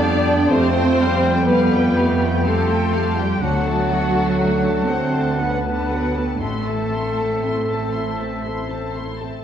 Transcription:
Already playing: F2 F3 G3 B3 D4 F4 G4 A4 D5 G5 A5
0.04 G3 G4 A4 F5
0.28 A3 F4 G4 G5
0.49 F2 F3 A3 C4 C5
0.53 G3 G4 F5
0.76 A3 F4 G5
1.00 G3 G4 F5
1.24 A3 F4 G4 G5
1.46 G3 B3 G4 A4 B4 B5
1.50 G3 G4 F5
1.72 A3 F4 G4 G5
1.96 G3 A3 G4 F5 G5
2.20 A3 F4 G5 A5
2.44 G3 A3 C4 G4 A4 F5 C6
2.69 A3 F4 G4 G5
2.92 G3 G4 A4 F5
3.17 G3 A3 F4 G4 G5
3.40 D2 D3 F#3 B3 F#4 F#5 A5
3.66 A3 A4 A5
3.89 F#3 D4 F#4 F#5 A5
4.15 A3 A4 A5
4.39 F#3 A3 D4 F#4 A4 F#5 A5
4.65 A3 A4 D5 A5
4.89 F#3 A3 C4 F#4 C5 F#5 A5
5.13 A3 A4 D5 A5
5.38 F#3 A3 B3 D4 F#4 A4 B4 F#5 A5
5.63 A3 A4 D5 A5
5.89 F#3 F#4 A4 F#5 G5
6.15 A3 D4 A4 A5
6.39 A1 A2 A3 C4 E4 A4 E5 A5 C6
6.66 E3 C4 A4 A5
6.93 A3 E4 C6
7.17 C4 A4 A5
7.43 A3 C4 E4 A4 C6
7.69 C4 A4 A5
7.93 A3 E4 C5 C6
8.18 C4 A4 A5
8.44 A3 C4 E4 A4 C5 C6
8.69 C4 A4 A5
8.93 A3 C4 E4 C6
9.18 A3 C4 A4 A5

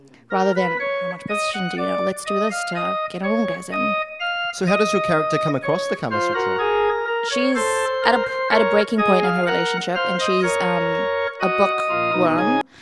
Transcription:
0.31 A#4
0.56 B4
0.80 C#5
1.29 D#5
1.54 F#5
1.78 D5
2.26 D#5
2.51 F5
2.76 D#5
3.24 C#5
3.72 D#5
4.20 F5
4.67 D#5
5.63 C#5
6.11 F4 C5
6.35 F#4 A#4
6.59 G#4
7.07 A#4
7.31 C#5
7.55 A4 C5
8.03 A#4
8.28 C5
8.51 A#4 C#5
8.99 G#4 D#5
9.23 F5
9.47 A#4 F#5
9.95 C5 F5
10.20 D#5
10.43 A#4 C#5
11.40 F#4 D#5
11.90 A#1 A#2 F4
12.14 B1 B2 D#4
12.38 C#2 C#3 G#5

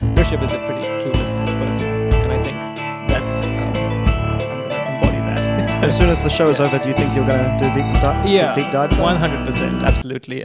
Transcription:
Already playing: A1 A2 E3 A3 C#4 E4 A4
0.01 floor tom, low conga
0.17 D1 A2 D3 A3 E4 E5, kick, closed hi-hat
0.48 A2 D3 A3 E4 D5, closed hi-hat
0.81 A2 D3 A3 E4 C5, closed hi-hat
1.14 A1 A2 D3 A3 E4, kick, snare, closed hi-hat
1.46 A2 D3 A3 E4 B4, closed hi-hat
1.79 A1 A2 D3 A3 E4 A4, closed hi-hat
2.11 D1 A2 D3 A3 E4, kick, closed hi-hat
2.44 A2 D3 A3 E4, closed hi-hat
2.76 A2 D3 A3 E4, closed hi-hat
3.09 A1 A2 D3 A3 E4 C5, kick, snare, closed hi-hat
3.42 A2 D3 A3 E4 B4, closed hi-hat
3.73 A1 A2 D3 A3 E4 C5, closed hi-hat
3.90 B4
4.06 D1 A2 D3 A3 E4 E5, kick, closed hi-hat
4.39 A2 D3 A3 E4 C5, closed hi-hat
4.70 A2 D3 A3 E4 D5, closed hi-hat
4.86 E5
5.03 A1 A2 D3 A3 E4, kick, snare, closed hi-hat
5.35 A2 D3 A3 E4 D5, closed hi-hat
5.67 A1 A2 D3 A3 E4 E5, closed hi-hat
5.83 D5
6.00 D1 A2 D3 A3 E4 F#5, kick, closed hi-hat
6.32 A2 D3 A3 E4 E5, closed hi-hat
6.65 A2 D3 A3 E4 F#5, closed hi-hat
6.81 D5
6.96 A1 A2 D3 A3 E4 F#5, snare, closed hi-hat
7.29 A2 D3 A3 E4 E5, closed hi-hat
7.62 A1 A2 D3 A3 E4 G5, closed hi-hat
7.79 F#5
7.94 D1 E3 G3 B3 E4 G5, kick, closed hi-hat
8.26 E3 G3 B3 E4, closed hi-hat
8.57 E3 G3 B3 E4, closed hi-hat
8.91 B1 E3 G3 B3 E4, kick, snare, closed hi-hat
9.23 E3 G3 B3 E4, closed hi-hat
9.54 B1 E3 G3 B3 E4, closed hi-hat
9.88 D1 E3 G3 B3 E4, kick, closed hi-hat

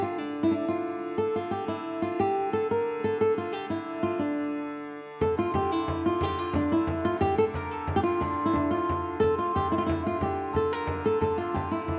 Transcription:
Already playing: D3
0.02 F4
0.18 D4
0.43 E4
0.51 D4
0.68 F4
1.18 D3 A4
1.36 F4
1.51 G4
1.68 E4
2.02 F4
2.20 G4
2.53 A4
2.71 A#4
3.04 A4
3.21 A4
3.38 F4
3.53 G4
3.70 E4
4.03 F4
4.19 D4
5.21 D3 A4, frame drum
5.37 F4
5.54 G4, frame drum
5.71 E4
5.88 E4, frame drum
6.06 F4
6.21 G4, frame drum
6.38 F4, frame drum
6.53 D4, frame drum
6.72 E4
6.87 frame drum
7.05 F4
7.21 G4, frame drum
7.38 A4
7.54 A#4, frame drum
7.71 A4
7.87 frame drum
7.96 G4
8.03 F4
8.21 D4, frame drum
8.46 E4
8.53 D4, frame drum
8.71 F4
8.89 frame drum
9.20 D3 A4, frame drum
9.38 F4
9.54 G4, frame drum
9.70 E4
9.78 F4
9.86 E4, frame drum
10.02 F4
10.07 F4
10.20 G4, frame drum
10.39 frame drum
10.53 A4, frame drum
10.73 A#4
10.87 A#4, frame drum
11.04 A4
11.20 A4, frame drum
11.37 F4, frame drum
11.54 G4, frame drum
11.71 E4
11.88 frame drum

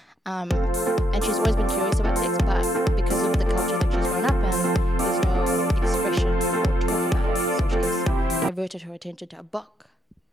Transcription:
0.50 F3 A3 C4 F4 A4 C5, kick
0.74 open hi-hat
0.85 A3 C4 F4 A4 C5
0.98 kick
1.21 A3 C4 F4 A4 D5, open hi-hat
1.45 kick
1.56 A3 C4 F4 A4 D5
1.69 open hi-hat
1.80 F4 A4 D5
1.92 kick
2.03 A3 C4 F4 A4
2.16 F4 A4 C5, open hi-hat
2.39 A3 C4 F4 A4 C5, kick
2.63 open hi-hat
2.74 A3 C4 F4 A4 C5
2.87 kick
3.10 A3 C4 F4 A4 D5, open hi-hat
3.34 kick
3.45 A3 C4 F4 A4 D5
3.58 open hi-hat
3.69 F4 A4 D5
3.81 kick
3.93 A3 C4 F4 A4
4.05 F4 A4 C5, open hi-hat
4.28 A3 C4 F4 A4 C5, kick
4.52 open hi-hat
4.63 A3 C4 F4 A4 C5
4.76 kick
4.99 A3 C4 F4 A4 D5, open hi-hat
5.23 kick
5.34 A3 C4 F4 A4 D5
5.46 open hi-hat
5.58 F4 A4 D5
5.70 kick
5.81 A3 C4 F4 A4
5.94 F4 A4 C5, open hi-hat
6.17 A3 C4 F4 A4, kick
6.41 open hi-hat
6.52 A3 C4 F4 A4 C5
6.65 kick
6.88 A3 C4 F4 A4 D5, open hi-hat
7.12 kick
7.23 A3 C4 F4 A4 D5
7.36 open hi-hat
7.47 F4 A4 D5
7.59 kick
7.71 A3 C4 F4 A4
7.83 F4 A4 C5, open hi-hat
8.06 C3 E3 G3 C4 E4 G4 C5, kick
8.30 open hi-hat
8.42 C3 G3 C4 E4 G4 A#4

